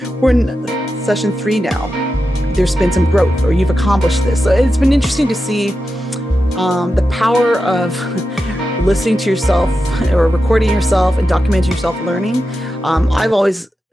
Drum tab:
HH |x--xx--xx--xx--x|x--xx--xx--xx--x|x--xx--xx--xx--x|x--xx--xx--xx--x|
SD |--------r-------|--------r-------|--------r-------|--------r-------|
BD |--------o-------|--------o-------|--------o-------|--------o-------|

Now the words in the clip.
We're in session three now. There's been some growth or you've accomplished this. So it's been interesting to see um, the power of listening to yourself or recording yourself and documenting yourself learning. Um, I've always